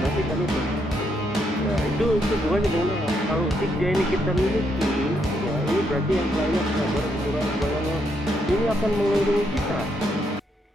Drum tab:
HH |x---x---x---x---|x---x---x---x---|x---x---x---x---|x---x-----------|
SD |--o-o-------o--o|--o-o-------o---|----o-------o---|--o-o---o-o-oooo|
BD |o-------o-------|o-------o-------|o-------o-------|o---------------|

HH |x-x-x-x-x-x-x-x-|x-x-x-x-x-x-x-x-|
SD |----o-------o---|---oo-------o---|
BD |o-----o-------o-|--------o-------|